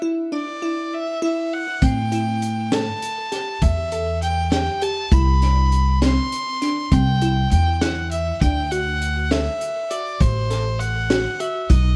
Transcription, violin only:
0.34 D5
0.94 E5
1.23 E5
1.53 F#5
1.83 G5
2.73 A5
3.62 E5
4.23 G5
4.53 G5
4.83 A5
5.13 B5
6.03 C6
6.93 G5
7.52 G5
7.82 F#5
8.11 E5
8.42 G5
8.72 F#5
9.31 E5
9.91 D5
10.21 C5
10.80 F#5
11.40 E5
11.70 D#5

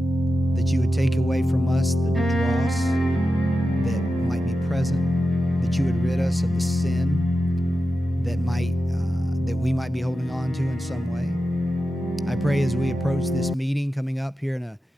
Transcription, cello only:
2.16 A#3
2.67 C4
3.16 G#3
3.67 G3
4.16 F3
10.04 D#3
11.03 F3
12.01 G3
12.99 F3

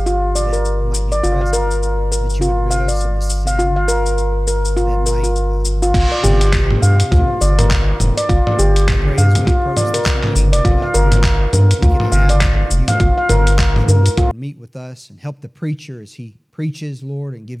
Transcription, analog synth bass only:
Already playing: G1
1.24 G1
5.94 G1
6.24 G1
6.82 G2
7.12 D2
7.41 G1
8.00 F1
8.29 G1
8.59 G1
9.18 G2
10.35 G1
10.53 F1
10.65 G1
10.94 G1
11.53 G2
11.82 D2
12.12 G1
12.71 F1
13.00 G1
13.29 G1
13.88 G2

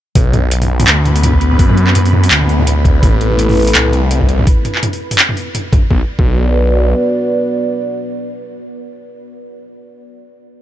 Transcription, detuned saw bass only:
0.15 B1
0.88 D2
1.59 F#2
2.31 D2
3.03 A1
3.76 C2
5.91 B1
6.19 B1

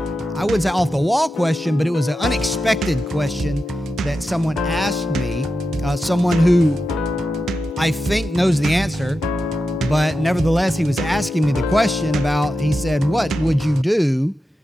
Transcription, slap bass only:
Already playing: A1
0.20 A1
0.78 E1
2.23 A#1
2.52 A#1
3.11 C2
3.69 C2
3.98 A#1
4.27 A1
4.57 A#1
4.86 A#1
5.44 G1
6.02 A1
6.32 A#1
6.61 G1
6.90 A1
7.19 A1
7.77 C#2
8.35 C#2
8.64 G#1
8.93 G#1
9.23 A1
9.51 A1
10.10 E1
10.68 G#1
10.97 A1
11.14 G#1
11.43 A1
11.55 A#1
11.85 A#1
12.43 C2
13.01 C2
13.31 A#1
13.60 A1

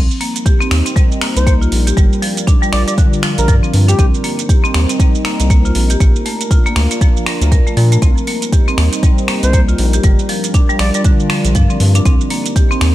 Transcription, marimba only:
0.21 A#3
0.46 G4
0.60 C4
0.86 C4
0.96 G3
1.21 A#3
1.47 A#3
1.61 F4
1.87 G4
1.97 G3
2.22 F3
2.47 D4
2.62 G3
2.87 G3
2.98 D3
3.23 F3
3.48 F3
3.63 C4
3.88 D4
3.99 C4
4.24 A#3
4.49 G4
4.64 C4
4.89 C4
5.00 G3
5.25 A#3
5.50 A#3
5.65 F4
5.90 G4
6.00 A#3
6.26 A3
6.51 F4
6.66 A#3
6.91 A#3
7.01 F3
7.26 A#4
7.52 A#4
7.67 A3
7.77 F3
7.92 A3
8.02 C4
8.28 A#3
8.53 G4
8.68 C4
8.93 C4
9.03 G3
9.29 A#3
9.54 A#3
9.68 F4
9.94 G4
10.04 G3
10.29 F3
10.54 D4
10.69 G3
10.95 G3
11.05 D3
11.30 F3
11.55 F3
11.70 C4
11.95 D4
12.05 C4
12.31 A#3
12.56 G4
12.71 C4

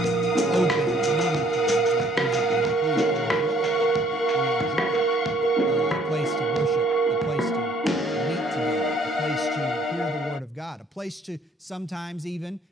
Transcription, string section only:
Already playing: A#4 F5 F#5 D#6
2.65 C#6
7.87 D#4 A#4 F5 F#5

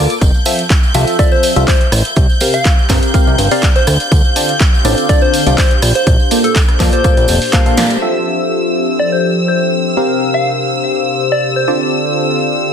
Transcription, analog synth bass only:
0.21 F1
0.95 C2
1.56 C2
1.92 A1
2.17 C2
2.90 G1
3.27 C2
3.38 G1
3.87 D2
4.12 D2
4.85 A1
5.46 C2
5.82 A#1
6.07 A#1
6.80 F2
7.17 A#1
7.29 F1
7.77 A#2

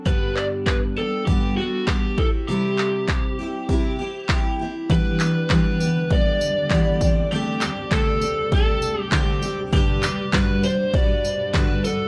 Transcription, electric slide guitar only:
0.07 B4
0.37 D5
0.67 B4
0.98 A4
1.26 G4
1.57 F#4
1.87 G4
2.18 A4
2.49 G4
4.92 B4
5.51 B4
6.13 D5
7.32 G4
7.93 A4
8.54 A4
9.01 G4
9.14 G4
9.74 G4
10.34 B4
10.65 C5
10.95 D5
11.54 B4
11.85 A4

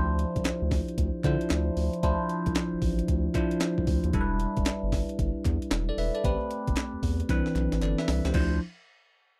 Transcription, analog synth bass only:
Already playing: D2
0.36 C2
0.45 D2
0.62 D2
0.98 D2
1.24 D3
1.51 D2
1.77 D2
2.03 D2
2.47 C2
2.73 A1
2.82 A1
3.09 D2
3.78 C2
3.88 D2
4.04 D#2
4.13 E1
4.57 E1
4.66 G1
4.83 G1
5.19 G1
5.45 E2
5.71 E1
5.98 E1
6.24 A1
6.68 G1
6.93 E2
7.03 E2
7.29 C2
7.55 B1
7.73 A1
7.82 G1
8.08 C2
8.25 C#2
8.34 D2

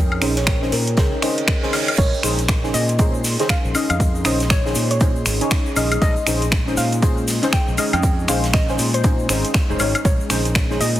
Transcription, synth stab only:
Already playing: C#4 D#4 G#4 D#5
0.21 C#4 D#4 G#4 C5
0.62 C#4 D#4 G#4 C5
0.97 C#4 D#4 G#4 C5
1.22 C#4 D#4 G#4 C5
1.63 C#4 D#4 G#4 C5
1.73 C#4 D#4 G#4 C#5
2.23 C#4 D#4 G#4 C5
2.63 C#4 D#4 G#4 C5
2.99 C#4 D#4 G#4 C5
3.39 C#4 D#4 G#4 C5
3.74 C#4 D#4 G#4 D#5
4.25 C#4 D#4 G#4 C5
4.65 C#4 D#4 G#4 C5
5.00 C#4 D#4 G#4 C5
5.41 C#4 D#4 G#4 C#5
5.76 C#4 D#4 G#4 D#5
6.26 C#4 D#4 G#4 C5
6.67 C#4 D#4 G#4 C5
7.02 C#4 D#4 G#4 C5
7.42 C#4 D#4 G#4 C5
7.78 C#4 D#4 G#4 D#5
8.28 C#4 D#4 G#4 C5
8.68 C#4 D#4 G#4 C5
9.04 C#4 D#4 G#4 C5
9.29 C#4 D#4 G#4 C5
9.69 C#4 D#4 G#4 C5
9.79 C#4 D#4 G#4 C#5
10.30 C#4 D#4 G#4 C5
10.70 C#4 D#4 G#4 C5

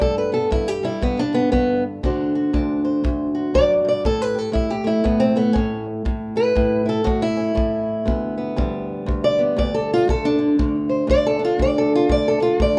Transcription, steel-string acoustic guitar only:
Already playing: G3 B3
0.00 G2 A4
0.18 B4
0.32 B3 A4
0.51 G2 E4
0.68 G4
0.83 G3 E4
1.01 G2 B3
1.19 D4
1.33 D3 B3
1.52 G2 B3
2.03 D2 D3 D4 F#4 C5
2.35 F#4
2.53 D2 D4
2.85 C5
3.04 D2
3.35 F#4
3.54 F#2 D5
3.85 G2 D5
4.05 A2 A4
4.22 B4
4.35 G4 A4
4.52 A2 E4
4.70 G4
4.84 A3 E4
5.04 A2 B3
5.20 C4
5.36 A3 B3
5.53 A2 C#4
6.05 A2
6.36 E4 B4
6.55 A2 E4
6.86 E4 A4
7.04 A2 F#4
7.22 E4
7.37 C#4
7.55 A2
8.06 D2 B3
8.38 B3
8.56 D2 G3
9.06 D2
9.24 D5
9.39 B3
9.56 D2 D5
9.74 A4
9.94 F4
10.08 D2 A4
10.25 D4
10.39 D3
10.59 D2 D3
10.89 C5
11.07 D2 D5
11.27 A4
11.39 D4
11.45 F4
11.59 D2 D5
11.78 A4
11.95 F4
12.10 D2 D5
12.28 A4
12.40 D4 F4
12.60 D2 D5

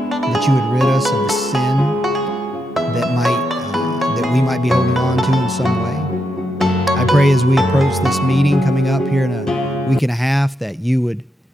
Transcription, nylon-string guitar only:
Already playing: G#3 B3 D4 G#4
0.34 G#3 B3 D4 G#4
0.81 C#3 G#3 C#4 F4 G#4
1.29 G#3 C#4 F4 G#4
1.78 C#3 G#3 C#4 F4 G#4
2.28 G#3 C#4 F4 G#4
2.53 C#4 F4 G#4
2.76 E3 B3 E4 G#4
3.25 E3 B3 E4 G#4
3.73 E3 B3 E4 G#4
4.21 E3 B3 E4 G#4
4.69 F#2 C#3 F#3 A3 C#4 F#4
5.16 F#3 A3 C#4 F#4
5.41 F#3 A3 C#4 F#4
5.63 F#2 C#3 F#3 A3 C#4 F#4
6.11 F#3 A3 C#4 F#4
6.37 F#3 A3 C#4 F#4
6.60 F#2 C#3 F#3 A3 C#4 F#4
7.10 F#3 A3 C#4 F#4
7.57 F#2 C#3 F#3 A3 C#4 F#4
8.05 F#3 A3 C#4 F#4
8.30 F#3 A3 C#4 F#4
8.51 C#3 F#3 C#4 F#4 G#4
8.99 F#3 C#4 F#4 G#4
9.47 C#3 G#3 C#4 F4 G#4
9.95 G#3 C#4

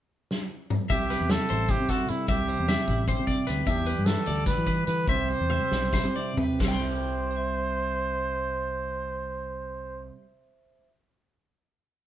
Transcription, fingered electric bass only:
0.90 C2
1.20 E2
1.51 A1
1.80 C3
2.10 C3
2.29 C2
2.59 E2
2.88 A1
3.19 C3
3.49 D2
3.67 E2
3.98 G2
4.28 D2
4.58 E3
4.88 E3
5.07 C2
5.40 E2
5.72 B1
6.04 C3
6.37 C3
6.60 C2

